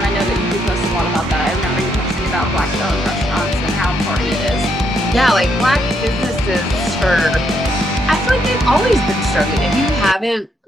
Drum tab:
CC |----------------|----------------|x---------------|----------------|
RD |x---x---x---x---|x---x---x-------|----x---x---x---|x---x---x---x---|
SD |--o---o---o---o-|--o---o---o-o---|--o---o---o---o-|--o---o---o---o-|
FT |----------------|--------------o-|----------------|----------------|
BD |o--oo---o--oo---|o--oo---o--oo---|o---o---o---o---|o---o---o---o---|

CC |----------------|----------------|x---------------|----------------|
RD |x---x---x---x---|x---x---x---x---|----x---x---x---|x---x---x---x---|
SD |--o---o---o---o-|--o---o---o---o-|--o---o---o---o-|--o---o---o---o-|
FT |----------------|----------------|----------------|----------------|
BD |o---o---o---o---|o---o---o---o---|o---o---o---o---|o---o---o---o---|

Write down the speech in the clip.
I know that you do post a lot about that. I remember you posting about black owned restaurants and how important it is. yeah like black businesses are i feel like they've always been struggling if you haven't